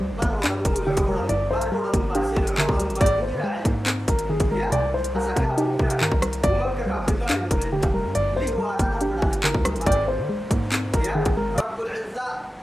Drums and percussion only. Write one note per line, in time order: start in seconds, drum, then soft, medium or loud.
0.22 kick loud
0.22 closed hi-hat medium
0.43 clap loud
0.43 closed hi-hat medium
0.65 kick loud
0.65 closed hi-hat medium
0.76 closed hi-hat medium
0.97 kick loud
0.97 closed hi-hat medium
1.29 closed hi-hat medium
1.61 closed hi-hat medium
1.94 kick loud
1.94 closed hi-hat medium
2.15 closed hi-hat medium
2.36 kick loud
2.47 closed hi-hat medium
2.58 clap loud
2.69 kick loud
2.80 closed hi-hat medium
2.90 closed hi-hat soft
2.95 closed hi-hat medium
3.01 kick loud
3.01 closed hi-hat medium
3.06 closed hi-hat medium
3.65 kick loud
3.65 closed hi-hat medium
3.86 clap loud
3.86 closed hi-hat medium
4.08 kick loud
4.08 closed hi-hat medium
4.19 closed hi-hat medium
4.40 kick loud
4.40 closed hi-hat medium
4.72 closed hi-hat medium
5.04 closed hi-hat medium
5.36 kick loud
5.36 closed hi-hat medium
5.58 closed hi-hat medium
5.79 kick loud
5.90 closed hi-hat medium
6.01 clap loud
6.12 kick loud
6.22 cross-stick loud
6.22 closed hi-hat medium
6.33 closed hi-hat medium
6.44 kick loud
6.44 closed hi-hat medium
7.08 kick loud
7.08 closed hi-hat medium
7.29 clap loud
7.29 closed hi-hat medium
7.51 kick loud
7.51 closed hi-hat medium
7.62 closed hi-hat medium
7.83 kick loud
7.83 closed hi-hat medium
8.15 closed hi-hat medium
8.47 closed hi-hat medium
8.79 kick loud
8.79 closed hi-hat medium
9.01 closed hi-hat medium
9.22 kick loud
9.33 closed hi-hat medium
9.44 clap loud
9.54 kick loud
9.65 cross-stick loud
9.65 closed hi-hat medium
9.76 closed hi-hat soft
9.81 closed hi-hat medium
9.86 kick loud
9.86 closed hi-hat medium
9.92 closed hi-hat medium
10.51 kick loud
10.51 closed hi-hat medium
10.72 clap loud
10.72 closed hi-hat medium
10.94 kick loud
10.94 closed hi-hat medium
11.04 closed hi-hat medium
11.25 kick loud
11.25 closed hi-hat medium